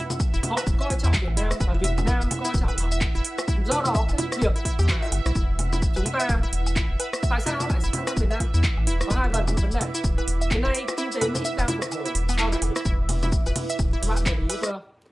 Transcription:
Already playing: E4 B4 E5 F#5 E6
0.10 cowbell, low conga, cabasa
0.20 kick, cabasa, low woodblock
0.34 E1 E4, cabasa
0.43 open hi-hat, low conga
0.57 B4, cross-stick, open hi-hat, cabasa, low woodblock
0.67 E1, kick, cabasa
0.81 E5
0.90 kick, open hi-hat, cowbell, low woodblock
1.04 E2 E4, cabasa
1.14 kick, clap, cabasa
1.27 A1, low woodblock
1.37 E1 E4, open hi-hat
1.51 cross-stick, cabasa
1.60 E1 B4, kick, cabasa, low woodblock
1.74 cowbell
1.84 E5, open hi-hat, low conga
1.98 low conga, cabasa, low woodblock
2.07 E4, kick, cabasa
2.21 E1, cabasa
2.31 open hi-hat, low conga, low woodblock
2.45 E4, open hi-hat, cabasa
2.54 D1, kick, cowbell, cabasa
2.68 B4, low woodblock
2.77 E1, open hi-hat
2.92 E5, cabasa
3.01 kick, clap, cabasa, low woodblock
3.15 E1 E4
3.25 open hi-hat
3.38 cross-stick, cowbell, cabasa, low woodblock
3.48 E4, kick, cabasa
3.71 B4, open hi-hat, low conga, low woodblock
3.85 low conga, cabasa
3.95 E5, kick, cabasa
4.09 E1, cabasa, low woodblock
4.18 E4, open hi-hat, cowbell, low conga
4.32 cross-stick, open hi-hat, cabasa
4.42 E1, kick, cabasa, low woodblock
4.56 E4, open hi-hat
4.65 E4, kick, open hi-hat
4.79 E2 G4, cabasa, low woodblock
4.89 F#4, kick, clap, cabasa
5.02 E5, cowbell
5.12 G1, open hi-hat, low woodblock
5.26 B1 E4, cross-stick, cabasa
5.35 E1 E4, kick, cabasa
5.59 open hi-hat, low conga, low woodblock
5.73 E4, low conga, cabasa
5.82 kick, cabasa
5.96 E1 B4, cowbell, cabasa, low woodblock
6.06 open hi-hat, low conga
6.20 E5, open hi-hat, cabasa
6.29 D1, kick, cabasa, low woodblock
6.43 E4
6.53 E1, open hi-hat
6.66 cabasa, low woodblock
6.76 E4, kick, clap, cowbell, cabasa
6.90 E1
7.00 B4, open hi-hat, low woodblock
7.13 cross-stick, cabasa
7.23 E5, kick, cabasa
7.31 D6
7.37 low woodblock
7.46 E4, open hi-hat, low conga
7.60 cowbell, low conga, cabasa
7.70 kick, cabasa, low woodblock
7.84 E1 E4, cabasa
7.93 open hi-hat, low conga
8.07 B4, cross-stick, open hi-hat, cabasa, low woodblock
8.17 E1, kick, cabasa
8.31 E5
8.40 kick, open hi-hat, cowbell, low woodblock
8.54 E2 E4, cabasa
8.64 kick, clap, cabasa
8.77 A1, low woodblock
8.87 E1 E4, open hi-hat
9.01 cross-stick, cabasa
9.10 E1 B4, kick, cabasa, low woodblock
9.24 cowbell
9.34 E5, open hi-hat, low conga
9.48 low conga, cabasa, low woodblock
9.57 E4, kick, cabasa
9.71 E1, cabasa
9.81 open hi-hat, low conga, low woodblock
9.95 E4, open hi-hat, cabasa
10.04 D1, kick, cowbell, cabasa
10.18 B4, low woodblock
10.28 E1, open hi-hat
10.41 E5, cabasa
10.51 kick, clap, cabasa, low woodblock
10.65 E1 E4
10.75 open hi-hat
10.88 cross-stick, cowbell, cabasa, low woodblock
10.98 E4, cabasa
11.12 cabasa
11.21 B4, open hi-hat, low conga, low woodblock
11.35 low conga, cabasa
11.45 E5, cabasa
11.59 E1, cabasa, low woodblock
11.68 E4, open hi-hat, cowbell, low conga
11.82 cross-stick, open hi-hat, cabasa
11.92 cabasa, low woodblock
12.05 E4, open hi-hat
12.15 E1, open hi-hat
12.29 B3, cabasa, low woodblock
12.38 E4, clap, cabasa
12.52 E4, cowbell, cabasa
12.62 E1, open hi-hat, low woodblock
12.76 E4, cross-stick, cabasa
12.85 E1 E4 E5, kick, cabasa
13.09 open hi-hat, ride, low conga, low woodblock
13.23 E4, low conga, cabasa
13.32 kick, cabasa
13.46 E1 B4, cowbell, cabasa, low woodblock
13.56 open hi-hat, ride, low conga
13.70 E5, open hi-hat, cabasa
13.79 D1, kick, cabasa, low woodblock
13.93 E4
14.03 E1, open hi-hat, ride
14.17 cabasa, low woodblock
14.26 E4, kick, clap, cowbell, cabasa
14.40 E1
14.49 B4, open hi-hat, ride, low woodblock
14.63 cross-stick, cabasa

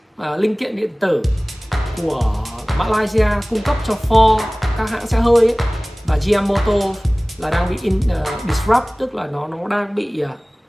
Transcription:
1.24 kick, closed hi-hat, ride, shaker
1.37 closed hi-hat, shaker
1.49 open hi-hat, ride, shaker
1.62 closed hi-hat, shaker
1.73 kick, snare, clap, closed hi-hat, ride, shaker
1.86 snare, closed hi-hat, shaker
1.97 open hi-hat, ride, shaker
2.10 closed hi-hat, shaker
2.21 kick, closed hi-hat, ride, shaker
2.34 closed hi-hat, ride, shaker
2.45 open hi-hat, ride, shaker
2.58 closed hi-hat, shaker
2.69 kick, snare, clap, closed hi-hat, ride, shaker
2.83 snare, shaker
2.94 open hi-hat, ride, shaker
3.07 closed hi-hat, shaker
3.18 kick, closed hi-hat, ride, shaker
3.31 closed hi-hat, shaker
3.42 open hi-hat, ride, shaker
3.55 snare, closed hi-hat, shaker
3.66 kick, snare, clap, closed hi-hat, ride, shaker
3.79 snare, closed hi-hat, shaker
3.90 open hi-hat, ride, shaker
4.04 kick, closed hi-hat, shaker
4.15 kick, closed hi-hat, ride, shaker
4.28 snare, closed hi-hat, shaker
4.39 clap, open hi-hat, ride, shaker
4.52 closed hi-hat, shaker
4.63 kick, snare, clap, closed hi-hat, ride, shaker
4.77 shaker
4.87 open hi-hat, ride, shaker
5.00 closed hi-hat, shaker
5.11 kick, closed hi-hat, ride, shaker
5.24 closed hi-hat, shaker
5.36 open hi-hat, ride, shaker
5.49 closed hi-hat, shaker
5.60 kick, snare, clap, closed hi-hat, ride, shaker
5.73 snare, closed hi-hat, shaker
5.84 open hi-hat, ride, shaker
5.97 closed hi-hat, shaker
6.08 kick, closed hi-hat, ride, shaker
6.21 closed hi-hat, ride, shaker
6.32 open hi-hat, ride, shaker
6.45 closed hi-hat, shaker
6.56 kick, snare, clap, closed hi-hat, ride, shaker
6.70 snare, shaker
6.81 open hi-hat, ride, shaker
6.94 closed hi-hat, shaker
7.05 kick, closed hi-hat, shaker
7.18 closed hi-hat, shaker
7.29 open hi-hat, shaker
7.42 closed hi-hat, shaker
7.53 kick, clap, closed hi-hat, shaker
7.66 closed hi-hat, shaker
7.77 open hi-hat, shaker
7.91 kick, closed hi-hat, shaker
8.02 kick, closed hi-hat, shaker
8.15 closed hi-hat, shaker
8.26 clap, open hi-hat, shaker
8.39 closed hi-hat, shaker
8.50 kick, clap, closed hi-hat, shaker
8.63 closed hi-hat, shaker
8.74 open hi-hat, shaker
8.87 closed hi-hat, shaker

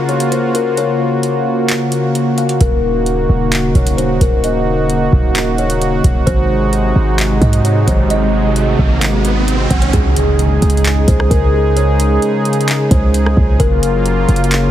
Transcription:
Already playing: C#3 A#3 F4 F#4
0.09 C#5, closed hi-hat
0.20 closed hi-hat
0.32 C5, closed hi-hat
0.55 A#4, closed hi-hat
0.77 C#5, closed hi-hat
1.23 closed hi-hat
1.69 clap, closed hi-hat
1.92 closed hi-hat
2.15 closed hi-hat
2.38 F5, closed hi-hat
2.49 closed hi-hat
2.61 D#1 D#4 A#4, kick, closed hi-hat
3.06 closed hi-hat
3.29 D#1
3.52 clap, closed hi-hat
3.75 D#1 C#5, kick, closed hi-hat
3.87 closed hi-hat
3.97 C5, closed hi-hat
4.21 D#1 A#4, kick, closed hi-hat
4.44 D#5, closed hi-hat
4.90 closed hi-hat
5.13 D#1, kick
5.35 clap, closed hi-hat
5.58 C#5, closed hi-hat
5.70 closed hi-hat
5.82 closed hi-hat
6.04 D#1, kick, closed hi-hat
6.26 G#1 C3 G#3 D#4 C5, kick, closed hi-hat, riser
6.73 closed hi-hat
6.96 G#1
7.19 clap, closed hi-hat
7.41 G#2 D#5, kick, closed hi-hat
7.53 closed hi-hat
7.65 C#5, closed hi-hat
7.87 G#1 C5, kick, closed hi-hat
8.10 D#5, closed hi-hat
8.56 closed hi-hat
8.79 G#1, kick
9.02 clap, closed hi-hat
9.25 closed hi-hat
9.48 closed hi-hat
9.71 G#1 F#5, kick, closed hi-hat
9.82 closed hi-hat
9.93 C#2 C#3 G#3 D#4 G#4, kick, closed hi-hat, impact
10.16 closed hi-hat
10.39 closed hi-hat
10.62 C#2, closed hi-hat
10.70 closed hi-hat
10.77 closed hi-hat
10.85 clap, closed hi-hat
11.08 C#2 C5, kick, closed hi-hat
11.20 cross-stick
11.30 C#2 A#4, kick, closed hi-hat
11.54 G#4
11.76 C#5, closed hi-hat
12.00 closed hi-hat
12.22 closed hi-hat
12.45 closed hi-hat
12.53 closed hi-hat
12.61 closed hi-hat
12.68 clap, closed hi-hat
12.91 C#2 C5, kick, closed hi-hat
13.14 closed hi-hat
13.26 cross-stick
13.37 C#2, kick
13.60 F#1 C#3 F#3 A#3 F4 A#4, kick, closed hi-hat
13.83 closed hi-hat
14.06 closed hi-hat
14.29 F#1, closed hi-hat
14.36 closed hi-hat
14.44 closed hi-hat
14.51 clap, closed hi-hat

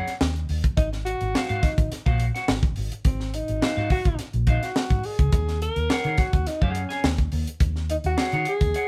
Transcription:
Already playing: G#4 C#5 F#5
0.07 snare, closed hi-hat
0.21 D#2, snare
0.36 closed hi-hat
0.49 D#2, open hi-hat
0.64 kick, closed hi-hat
0.77 G#1 D#4, kick, closed hi-hat
0.93 snare, closed hi-hat
1.05 F#4, closed hi-hat
1.21 G#1, closed hi-hat
1.34 F#4 C5 F5, snare
1.49 G#2 F#4 C5 F5, closed hi-hat
1.63 D#4, kick, snare, closed hi-hat
1.78 G#1, kick, closed hi-hat
1.92 snare, closed hi-hat
2.06 A#1 F#4 C5 F5, kick, closed hi-hat
2.20 closed hi-hat
2.35 F#4 C5 F#5, snare, closed hi-hat
2.48 G#1, snare
2.63 kick, closed hi-hat
2.76 G#1, open hi-hat
2.92 closed hi-hat
3.05 G#1 C4, kick, closed hi-hat
3.20 snare
3.34 D#4, closed hi-hat
3.48 G#1, closed hi-hat
3.62 F#4 C5 F5, muted fingered electric bass stroke, snare
3.77 G#2 F#4 C5 F5
3.90 F#4, kick, open hi-hat
4.05 G#1, kick, closed hi-hat
4.19 muted fingered electric bass stroke, snare, closed hi-hat
4.33 A#1, closed hi-hat
4.47 D#4 F#4 C5 F5, kick, closed hi-hat
4.63 F#4, snare, closed hi-hat
4.76 snare
4.90 G#2, kick, closed hi-hat
5.03 G#4, open hi-hat
5.19 C#2, kick, closed hi-hat
5.32 D#2, kick, closed hi-hat
5.48 snare, closed hi-hat
5.62 A#4, closed hi-hat
5.76 D#2, closed hi-hat
5.89 G#4 C#5 F#5, muted fingered electric bass stroke, snare
6.04 D#3 G#4 C#5 F#5, closed hi-hat
6.18 F#4, kick, snare, closed hi-hat
6.33 D#2, kick, closed hi-hat
6.47 D#4, muted fingered electric bass stroke, snare, closed hi-hat
6.61 F#2 C#4 G#4 C#5 F#5, kick
6.75 closed hi-hat
6.89 G#4 C#5 G#5, snare, closed hi-hat
7.04 D#2, snare
7.18 kick, closed hi-hat
7.32 D#2, open hi-hat
7.47 closed hi-hat
7.60 D#2, kick, closed hi-hat
7.76 snare
7.90 D#4, closed hi-hat
8.04 D#2 F#4, closed hi-hat
8.17 G#4 C#5 F#5, muted fingered electric bass stroke, snare
8.32 D#3 G#4 C#5 F#5, closed hi-hat
8.45 G#4, closed hi-hat
8.61 D#2, kick, closed hi-hat
8.74 G#4 C#5 F#5, muted fingered electric bass stroke, closed hi-hat

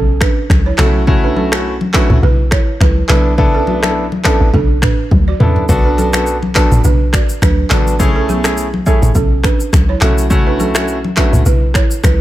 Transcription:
Already playing: B1
0.21 D4 B4, finger snap, kick, cross-stick
0.50 C#2, finger snap, kick, cross-stick, high conga
0.66 E4 C#5
0.78 B1 A3 C#4 E4 F#4 A4, finger snap, cross-stick, clap, high conga, low conga
1.07 A3 C#4 E4 F#4, kick, low conga
1.24 D4 B4
1.36 C#4 A4, high conga
1.52 A3 C#4 E4 F#4, finger snap, cross-stick
1.81 high conga
1.94 A3 C#4 D4 E4 F#4 B4, finger snap, kick, cross-stick, clap
2.10 C#2, mid tom
2.23 B1 E4 B4, low conga
2.51 E4 C#5, finger snap, kick, cross-stick
2.81 C#2 E4 B4, finger snap, kick, cross-stick, high conga
3.09 B1 B3 D4 E4 A4 B4, finger snap, cross-stick, clap, high conga, low conga
3.38 B3 D4 E4 A4, kick, low conga
3.54 C#4 A4
3.67 A3 F#4, high conga
3.83 B3 D4 E4 A4, finger snap, cross-stick, high conga
4.12 high conga
4.24 B3 C#4 D4 E4 A4, finger snap, kick, cross-stick, clap
4.41 A1
4.54 B1 D4 A4, kick, low conga
4.82 D4 B4, finger snap, kick, cross-stick, mid tom
5.11 D2, kick, high tom, high conga
5.28 F#4 D5
5.40 E2 B3 C#4 D4 E4 A4, mid tom, high conga, low conga
5.56 floor tom
5.69 B1 B3 D4 F#4 A4, kick, low conga, shaker
5.86 D4 B4
5.98 C#4 A4, high conga, shaker
6.13 B3 D4 F#4 A4, finger snap, cross-stick, shaker
6.26 shaker
6.42 high conga
6.55 B3 D4 F#4 A4 B4, finger snap, kick, cross-stick, clap, shaker
6.71 A1, mid tom, shaker
6.84 B1 D4 B4, low conga, shaker
7.13 F#4 D5, finger snap, kick, cross-stick, shaker
7.29 shaker
7.42 D2 D4 B4, finger snap, kick, cross-stick, high conga, shaker
7.70 A1 B3 D4 F#4 A4 B4, finger snap, cross-stick, clap, high conga, low conga, shaker
7.87 shaker
7.99 B1 A3 C#4 E4 G#4, kick, low conga, shaker
8.16 C#4 A4
8.29 B3 G#4, high conga, shaker
8.44 A3 C#4 E4 G#4, finger snap, cross-stick, shaker
8.57 shaker
8.74 high conga
8.86 A3 C#4 E4 G#4 A4, kick, shaker
9.02 A1, mid tom, shaker
9.15 B1 C#4 A4, kick, low conga, shaker
9.44 D4 B4, finger snap, kick, cross-stick, shaker
9.60 shaker
9.73 C#2, finger snap, kick, cross-stick, high conga, shaker
9.89 E4 C#5
10.01 B1 A3 C#4 E4 F#4 A4, finger snap, cross-stick, clap, high conga, low conga, shaker
10.18 shaker
10.30 A3 C#4 E4 F#4, kick, low conga, shaker
10.47 D4 B4
10.60 C#4 A4, high conga, shaker
10.75 A3 C#4 E4 F#4, finger snap, cross-stick, shaker
10.88 shaker
11.04 high conga
11.17 A3 C#4 D4 E4 F#4 B4, finger snap, kick, cross-stick, clap, shaker
11.33 C#2, mid tom, shaker
11.46 B1 E4 B4, low conga, shaker
11.74 E4 C#5, finger snap, kick, cross-stick, shaker
11.91 shaker
12.04 C#2 E4 B4, finger snap, kick, cross-stick, high conga, shaker

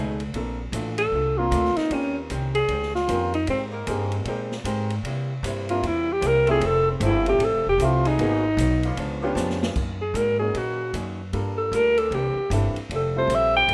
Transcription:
Already playing: C#2 B2 A3 C#4 D#4 F#4 G#4 A4
0.20 ride
0.34 A#1 A#2 A3 A#3 C4 D4 F4 A4, ride
0.72 A1 A#2 A3 D4 F4, hi-hat pedal, ride
0.98 A4, ride
1.12 C2 A#2 A3 D4 F4
1.38 A#3 C4 D4 F4 A#4
1.51 D2 A#2 A3 D4 F4, hi-hat pedal, ride
1.65 snare
1.76 D#4, muted upright bass stroke, snare, ride
1.90 D#2 D#3 A#3 C4 C#4 F4 G4 C5, ride
2.30 C2 D#3 C#4 G4 C5, hi-hat pedal, ride
2.55 G#4, ride
2.68 C#2 D#3 C#4 G4 C5, ride
2.82 snare
2.95 F4, snare
3.08 F2 D#3 A#3 C4 C#4 F4 G4 A#4 C5, hi-hat pedal, ride
3.34 D#4, ride
3.47 G#2 G#3 C4 G4 A#4, ride
3.72 A#3 C4 D#4 A#4
3.87 G2 G#3 A#3 C4 D#4 G4 G#4 A#4, hi-hat pedal, ride
4.12 ride
4.25 A#2 G#3 A#3 C4 D#4 G4 A#4, ride
4.52 snare
4.64 G#2 G#3 C4 G4 A#4, hi-hat pedal, ride
4.90 ride
5.03 C3 G3, ride
5.07 A#3 E4
5.43 G2 C3 G3 A#3 E4, hi-hat pedal, ride
5.69 A#3 C4 D4 E4 F4 G4, ride
5.83 E2 C3 G3 A#3 E4, ride
5.87 E4
6.13 G4
6.21 C2 C3 G3 A#3 E4, hi-hat pedal, ride
6.27 A#4
6.46 F3 A3 C4 E4 F4 G4 A4, ride
6.51 G#4
6.60 F1 F3 A3 C4 E4, ride
6.66 A4
6.92 C4
7.00 G1 F3 A3 C4 E4, hi-hat pedal, ride
7.06 E4
7.26 A3 C4 E4 F4 G4, ride
7.39 A1 F3 A3 C4, ride
7.43 E4 A4
7.52 F1
7.67 E1 G4
7.78 C2 F3 A3 C4 E4, hi-hat pedal, ride
7.82 A3 C4 E4 F4 G4
8.05 F#3 B3 D#4 G#4, ride
8.19 G#1 G#2 F#3 A#3 B3 D#4 F#4 G#4, ride
8.57 B1 G#2 F#3 B3, hi-hat pedal, ride
8.61 D#4
8.83 D3 B3 C#4 F4, ride
8.97 C#2 C#3 F3 B3 D4, ride
9.22 D3 B3 C#4 D4 F4 G4
9.35 F2 C#3 F3 B3 D4, snare, hi-hat pedal
9.50 snare
9.63 snare
9.75 F#2 D#3 A#3 C#4, kick, crash
10.02 G#4
10.14 F#2 G#2 D#3 A#3 C#4 A#4, hi-hat pedal, ride
10.39 A#3 C#4 D#4 F#4 G#4
10.55 F#2 A#2 D#3 A#3 C#4 F#4, ride
10.93 F#2 D#3 A#3 C#4, hi-hat pedal, ride
11.33 G2 G3 A#3 D4 F4 A4, ride
11.58 A4
11.72 D2 G3 A#3 F4 A4 A#4, hi-hat pedal, ride
11.98 E3 C4 D4 A4 A#4, ride
12.11 C2 C3 E3 A#3 D4 G4, ride
12.36 muted upright bass stroke
12.50 G1 C3 E3 G3 A#3 C4 D4 E4 A4, hi-hat pedal, ride
12.75 muted upright bass stroke, ride
12.89 F1 F3 A3 E4 G4, ride
12.95 A4
13.16 G3 C4 E4 F4 A4 C5
13.27 A#1 F3 A3, hi-hat pedal, ride
13.32 E4 G4 E5
13.54 F3 A3 E4 G4 G5
13.68 A1 F3 A3, ride

